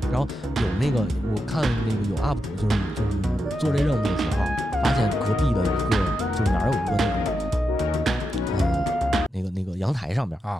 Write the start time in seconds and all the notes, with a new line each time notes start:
0.02 C#2 D#4 F4 B4, kick, closed hi-hat, low conga
0.17 muted clean electric guitar stroke, closed hi-hat
0.29 muted clean electric guitar stroke, closed hi-hat, high conga
0.43 C#2 D#4 F4 B4, closed hi-hat
0.56 D#2, kick, snare, clap, closed hi-hat, muted conga
0.70 D#4 F4 B4
0.82 G#1 B3 F#4 A#4, closed hi-hat, muted conga, high conga, low conga
0.97 muted clean electric guitar stroke, closed hi-hat
1.09 muted clean electric guitar stroke, kick, closed hi-hat, muted conga
1.23 B3 F#4 A#4
1.36 B1, muted clean electric guitar stroke, closed hi-hat, high conga
1.50 muted clean electric guitar stroke, closed hi-hat, high conga
1.62 G#1, muted clean electric guitar stroke, kick, snare, clap, closed hi-hat
1.76 B3 F#4 A#4, high conga
1.89 F1 B3 F#4 A#4, closed hi-hat, muted conga
2.03 muted clean electric guitar stroke, closed hi-hat
2.16 F#1 D#4 G#4 C#5, kick, closed hi-hat, muted conga, low conga
2.30 muted clean electric guitar stroke
2.43 muted clean electric guitar stroke, closed hi-hat, high conga
2.57 F#1 D#4 G#4 A#4, closed hi-hat
2.70 D#2, kick, snare, clap, closed hi-hat
2.84 D#4 G#4 A#4
2.97 C#2 D#4 G#4 A#4, closed hi-hat, muted conga, high conga, low conga
3.11 muted clean electric guitar stroke, closed hi-hat
3.24 B2, muted clean electric guitar stroke, kick, closed hi-hat, muted conga
3.38 B1 D#4 F#4 A#4, closed hi-hat
3.45 D5
3.51 D#5, muted clean electric guitar stroke, closed hi-hat, high conga
3.65 F#2, muted clean electric guitar stroke, closed hi-hat, high conga
3.78 F#1 D#5, muted clean electric guitar stroke, kick, snare, closed hi-hat, muted conga
3.91 D#4 F#4 A#4, closed hi-hat, high conga
4.03 A#1 D#4 F#4 A#4, snare, closed hi-hat, muted conga
4.18 B1, muted clean electric guitar stroke, snare, closed hi-hat
4.31 C#2 G#5, kick, closed hi-hat, low conga
4.46 closed hi-hat
4.58 closed hi-hat, high conga
4.72 C#2 F5, closed hi-hat
4.85 D#2 B3 D#4 F4 G#4, kick, snare, clap, closed hi-hat
5.00 high conga
5.11 G#1 B3 D#4 F#4 A#4 D#5, closed hi-hat, muted conga, high conga, low conga
5.26 closed hi-hat
5.38 kick, closed hi-hat, muted conga
5.52 B3 D#4 F#4 A#4
5.65 B1 D#5, closed hi-hat, muted conga, high conga
5.79 closed hi-hat, high conga
5.92 G#1 D#5, kick, snare, clap, closed hi-hat, muted conga
6.06 closed hi-hat, high conga
6.19 F1 B3 D#4 F#4 A#4 F#5, closed hi-hat
6.33 closed hi-hat
6.46 F#1 G#5, kick, closed hi-hat, low conga
6.60 closed hi-hat
6.72 closed hi-hat, high conga
6.87 F#1 F5, closed hi-hat
6.99 A#1 C#4 D#4 G#4 A#4, kick, snare, clap, closed hi-hat
7.15 high conga
7.26 G#1 D#5, closed hi-hat, muted conga, high conga, low conga
7.40 closed hi-hat
7.52 B1, kick, closed hi-hat
7.67 C#4 D#4 F#4 A#4
7.79 D#2, closed hi-hat, high conga
7.94 closed hi-hat, high conga
8.06 B2, kick, snare, clap, closed hi-hat
8.20 closed hi-hat, high conga
8.33 B1 C#4 D#4 F#4 B4, closed hi-hat, muted conga
8.47 B1, closed hi-hat
8.59 C#2 F5, kick, closed hi-hat, muted conga, low conga
8.74 closed hi-hat
8.86 closed hi-hat, muted conga, high conga
9.01 C#2, closed hi-hat
9.13 D#2 B3 D#4 F4 G#4, kick, snare, clap, closed hi-hat, muted conga